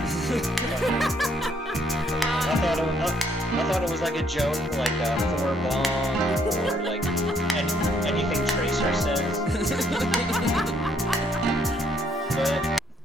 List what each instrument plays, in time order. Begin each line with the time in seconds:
Already playing: fingered electric bass D#2, hollow-body jazz guitar A#3 D4 F4 G4, synth texture F4 F5, analog synth pad A#4 G5 D6 D#6
0.10 cabasa
0.43 fingered electric bass A#1, cabasa
0.58 finger snap, cabasa
0.77 cabasa
0.88 fingered electric bass D#2, hollow-body jazz guitar A#3 D4 F4
0.93 hollow-body jazz guitar G4
1.09 kick, cabasa
1.24 fingered electric bass D#2, cabasa
1.42 cabasa
1.75 fingered electric bass D#2, low conga, cabasa
1.90 cabasa
2.08 fingered electric bass D#2, cabasa
2.22 finger snap
2.41 cabasa
2.52 fingered electric bass D#2, hollow-body jazz guitar A#3 D4 F4, analog synth pad C6, kick, high conga, cabasa
2.58 hollow-body jazz guitar G4
2.74 cabasa
3.07 fingered electric bass A#1, cabasa
3.21 finger snap, cabasa
3.40 cabasa
3.52 fingered electric bass D#2, hollow-body jazz guitar A#3 D4 F4
3.57 hollow-body jazz guitar G4
3.73 kick, cabasa
3.87 fingered electric bass D#2, cabasa
4.06 cabasa
4.20 kick
4.39 fingered electric bass D#2, low conga, cabasa
4.54 cabasa
4.72 fingered electric bass D#2, cabasa
4.86 finger snap
5.05 cabasa
5.17 fingered electric bass F2, hollow-body jazz guitar G#3 C4 D#4, analog synth pad G#3 F5, kick, high conga, cabasa
5.22 hollow-body jazz guitar G4
5.38 cabasa
5.71 fingered electric bass C2, cabasa
5.85 finger snap, cabasa
6.04 cabasa
6.15 fingered electric bass F2, hollow-body jazz guitar G#3 C4
6.19 hollow-body jazz guitar D#4 G4
6.37 kick, cabasa
6.51 fingered electric bass F2, cabasa
6.70 cabasa
7.03 fingered electric bass F2, low conga, cabasa
7.17 cabasa
7.36 fingered electric bass F2, cabasa
7.50 finger snap
7.69 cabasa
7.81 fingered electric bass F2, hollow-body jazz guitar G#3 C4 D#4, kick, high conga, cabasa
7.86 hollow-body jazz guitar G4
8.02 cabasa
8.35 fingered electric bass C2, cabasa
8.49 finger snap, cabasa
8.68 cabasa
8.80 fingered electric bass F2, hollow-body jazz guitar G#3 C4 D#4
8.85 hollow-body jazz guitar G4
9.00 kick, cabasa
9.15 fingered electric bass F2, cabasa
9.34 cabasa
9.48 kick
9.66 fingered electric bass F2, low conga, cabasa
9.81 cabasa
10.00 fingered electric bass F2, cabasa
10.14 finger snap
10.33 cabasa
10.45 fingered electric bass D#2, hollow-body jazz guitar A#3 D4 F4, analog synth pad G4 D5 A#5, kick, high conga, cabasa
10.50 hollow-body jazz guitar G4
10.66 cabasa
10.99 fingered electric bass A#1, cabasa
11.13 finger snap, cabasa
11.32 cabasa
11.43 fingered electric bass D#2, hollow-body jazz guitar A#3 D4 F4
11.48 hollow-body jazz guitar G4
11.64 kick, cabasa
11.79 fingered electric bass D#2, cabasa
11.98 cabasa
12.30 fingered electric bass D#2, low conga, cabasa
12.45 cabasa
12.63 fingered electric bass D#2, cabasa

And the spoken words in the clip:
Thought it was- I uh, thought it, uh, I thought it was like a joke, like a four bong or like any, anything Tracer says. But